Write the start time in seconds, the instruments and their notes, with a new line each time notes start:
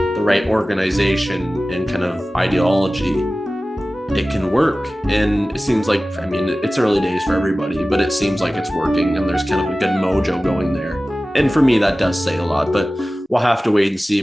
Already playing: upright bass E2, kalimba F#4, flugelhorn A#4
0.29 kalimba A#3
0.44 upright bass E2
0.61 kalimba G#4
0.92 upright bass B1, kalimba D4, flugelhorn B4
1.10 flugelhorn D5
1.25 flugelhorn B4
1.39 upright bass B1, flugelhorn A4
1.55 kalimba F#4, flugelhorn B4
1.72 flugelhorn C#5
1.86 upright bass F#2, kalimba B3, flugelhorn D5
2.04 flugelhorn E5
2.19 kalimba A4, flugelhorn C#5
2.34 upright bass B2, flugelhorn B4
2.50 upright bass B1, kalimba D4, flugelhorn E5
2.67 flugelhorn D5
2.84 flugelhorn C#5
2.98 upright bass G#1, flugelhorn B4
3.14 kalimba F#4, flugelhorn A4
3.30 flugelhorn G#4
3.46 kalimba B3, flugelhorn F#4
3.62 flugelhorn G#4
3.77 upright bass G#1, flugelhorn A4, kalimba A4
3.94 flugelhorn B4
4.08 upright bass C#2, kalimba C#4, flugelhorn C#5
4.26 flugelhorn E5
4.41 flugelhorn D5
4.56 upright bass C#2, flugelhorn C#5
4.73 kalimba G#4, flugelhorn B4
4.89 flugelhorn A4
5.04 upright bass G#1, kalimba C#4, flugelhorn G#4
5.22 flugelhorn F#4
5.36 flugelhorn E4, kalimba G#4
5.51 upright bass C#3, flugelhorn G#4
5.67 upright bass F#2, kalimba C#4, flugelhorn A4
5.83 flugelhorn B4
6.00 flugelhorn C#5
6.15 upright bass E2, flugelhorn E5
6.31 kalimba F#4, flugelhorn D5
6.48 flugelhorn C#5
6.63 kalimba C#4, flugelhorn E5
6.79 flugelhorn F#5
6.94 upright bass E2, kalimba A4, flugelhorn G#5
7.10 flugelhorn A5
7.27 upright bass D2, kalimba D4, flugelhorn E5
7.60 flugelhorn C#5
7.74 upright bass D2, flugelhorn D5
7.90 kalimba F#4, flugelhorn F#5
8.07 flugelhorn C#5
8.21 upright bass A1, kalimba A3, flugelhorn D5
8.38 flugelhorn E5
8.53 kalimba A4, flugelhorn F#5
8.69 upright bass D3, flugelhorn A5
8.85 upright bass D2, kalimba D4, flugelhorn D5
9.02 flugelhorn E5
9.18 flugelhorn D5
9.32 upright bass C#2, flugelhorn F#5
9.49 kalimba F#4, flugelhorn A5
9.66 flugelhorn E5
9.81 kalimba A3, flugelhorn F#5
9.97 flugelhorn E5
10.12 upright bass C#2, kalimba A4, flugelhorn D5
10.29 flugelhorn F#5
10.44 upright bass C#2, kalimba C#4, flugelhorn E5
10.61 flugelhorn D5
10.75 flugelhorn C#5
10.91 upright bass C#2, flugelhorn B4
11.08 kalimba G#4, flugelhorn G#4
11.24 flugelhorn F#4
11.39 upright bass G#1, kalimba C#4, flugelhorn G#4
11.55 flugelhorn A4
11.70 kalimba G#4, flugelhorn B4
11.85 upright bass E2, flugelhorn C#5
12.01 upright bass F#2, kalimba C#4, flugelhorn A4
12.50 upright bass E2
12.66 kalimba F#4
12.99 kalimba C#4